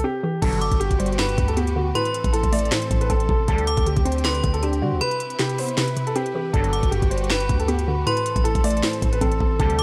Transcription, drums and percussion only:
0.42 kick, closed hi-hat, crash
0.53 closed hi-hat
0.61 closed hi-hat
0.72 kick, closed hi-hat
0.81 closed hi-hat
0.91 kick, closed hi-hat
1.00 closed hi-hat
1.06 closed hi-hat
1.12 closed hi-hat
1.19 snare, clap, closed hi-hat
1.29 closed hi-hat
1.38 kick, closed hi-hat
1.48 closed hi-hat
1.57 closed hi-hat
1.67 closed hi-hat
1.95 closed hi-hat
2.05 closed hi-hat
2.14 closed hi-hat
2.24 kick, closed hi-hat
2.34 closed hi-hat
2.43 kick, closed hi-hat
2.53 closed hi-hat, open hi-hat
2.59 closed hi-hat
2.65 closed hi-hat
2.72 snare, clap, closed hi-hat
2.82 closed hi-hat
2.91 kick, closed hi-hat
3.01 closed hi-hat
3.10 kick, closed hi-hat
3.20 closed hi-hat
3.29 kick
3.48 kick, closed hi-hat
3.58 closed hi-hat
3.67 closed hi-hat
3.77 kick, closed hi-hat
3.86 closed hi-hat
3.96 kick, closed hi-hat
4.06 closed hi-hat
4.12 closed hi-hat
4.18 closed hi-hat
4.25 snare, clap, closed hi-hat
4.35 closed hi-hat
4.44 kick, closed hi-hat
4.54 closed hi-hat
4.63 closed hi-hat
4.73 closed hi-hat
5.01 closed hi-hat
5.11 closed hi-hat
5.20 closed hi-hat
5.30 closed hi-hat
5.39 snare, clap, closed hi-hat
5.49 closed hi-hat
5.58 closed hi-hat, open hi-hat
5.69 closed hi-hat
5.78 snare, clap, closed hi-hat
5.88 closed hi-hat
5.97 closed hi-hat
6.07 closed hi-hat
6.16 closed hi-hat
6.26 closed hi-hat
6.54 kick, closed hi-hat
6.64 closed hi-hat
6.73 closed hi-hat
6.83 kick, closed hi-hat
6.92 closed hi-hat
7.02 kick, closed hi-hat
7.11 closed hi-hat
7.18 closed hi-hat
7.24 closed hi-hat
7.30 snare, clap, closed hi-hat
7.40 closed hi-hat
7.49 kick, closed hi-hat
7.60 closed hi-hat
7.68 closed hi-hat
7.79 closed hi-hat
8.07 closed hi-hat
8.17 closed hi-hat
8.26 closed hi-hat
8.36 kick, closed hi-hat
8.45 closed hi-hat
8.55 kick, closed hi-hat
8.64 closed hi-hat, open hi-hat
8.70 closed hi-hat
8.77 closed hi-hat
8.83 snare, clap, closed hi-hat
8.93 closed hi-hat
9.02 kick, closed hi-hat
9.13 closed hi-hat
9.21 kick, closed hi-hat
9.32 closed hi-hat
9.40 kick
9.60 kick, closed hi-hat
9.70 closed hi-hat
9.79 closed hi-hat

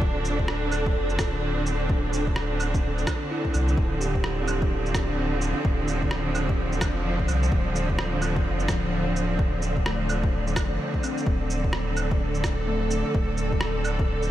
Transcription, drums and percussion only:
0.02 kick
0.25 shaker
0.39 kick
0.48 cross-stick
0.72 claves, shaker
0.86 kick
1.10 shaker
1.19 kick, cross-stick, shaker
1.66 shaker
1.90 kick
2.13 shaker
2.27 kick
2.36 cross-stick
2.60 claves, shaker
2.74 kick, shaker
2.98 shaker
3.07 kick, cross-stick, claves, shaker
3.45 kick
3.54 claves, shaker
3.68 shaker
3.77 kick
4.01 shaker
4.15 kick
4.24 cross-stick
4.48 claves, shaker
4.62 kick
4.86 shaker
4.95 kick, cross-stick, shaker
5.41 shaker
5.65 kick
5.88 shaker
6.02 kick
6.11 cross-stick
6.35 claves, shaker
6.49 kick
6.72 shaker
6.81 kick, cross-stick, claves, shaker
7.19 kick
7.28 claves, shaker
7.43 shaker
7.52 kick
7.75 shaker
7.90 kick
7.99 cross-stick
8.22 claves, shaker
8.36 kick
8.60 shaker
8.68 kick, cross-stick, shaker
9.16 shaker
9.39 kick
9.62 shaker
9.77 kick
9.86 cross-stick
10.09 claves, shaker
10.24 kick
10.47 shaker
10.56 kick, cross-stick, claves, shaker
10.94 kick
11.03 claves, shaker
11.18 shaker
11.27 kick
11.50 shaker
11.64 kick
11.73 cross-stick
11.97 claves, shaker
12.11 kick
12.35 shaker
12.44 kick, cross-stick, shaker
12.91 shaker
13.15 kick
13.37 shaker
13.52 kick
13.61 cross-stick
13.84 claves, shaker
13.99 kick
14.22 shaker

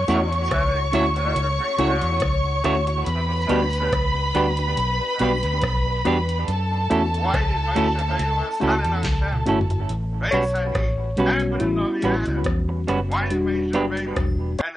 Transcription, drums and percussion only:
0.08 closed hi-hat
0.32 closed hi-hat
0.51 kick, cross-stick, closed hi-hat
0.93 closed hi-hat
1.16 closed hi-hat
1.36 closed hi-hat
1.79 closed hi-hat
2.02 closed hi-hat
2.20 kick, cross-stick, closed hi-hat
2.64 cross-stick, closed hi-hat
2.87 closed hi-hat
3.06 closed hi-hat
3.49 closed hi-hat
3.73 closed hi-hat
3.92 kick, cross-stick, closed hi-hat
4.35 closed hi-hat
4.57 closed hi-hat
4.77 closed hi-hat
5.19 closed hi-hat
5.43 closed hi-hat
5.62 kick, cross-stick, closed hi-hat
6.05 cross-stick, closed hi-hat
6.29 closed hi-hat
6.48 closed hi-hat
6.91 closed hi-hat
7.14 closed hi-hat
7.34 kick, cross-stick, closed hi-hat
7.76 closed hi-hat
7.99 closed hi-hat
8.19 closed hi-hat
8.61 closed hi-hat
8.85 closed hi-hat
9.03 kick, snare, closed hi-hat
9.32 mid tom
9.46 closed hi-hat
9.61 floor tom
9.70 closed hi-hat
9.89 closed hi-hat
10.32 closed hi-hat
10.55 closed hi-hat
10.75 kick, cross-stick, closed hi-hat
11.17 closed hi-hat
11.40 closed hi-hat
11.60 closed hi-hat
12.02 closed hi-hat
12.26 closed hi-hat
12.44 kick, cross-stick, closed hi-hat
12.88 cross-stick, closed hi-hat
13.12 closed hi-hat
13.31 closed hi-hat
13.73 closed hi-hat
13.97 closed hi-hat
14.16 kick, cross-stick, closed hi-hat

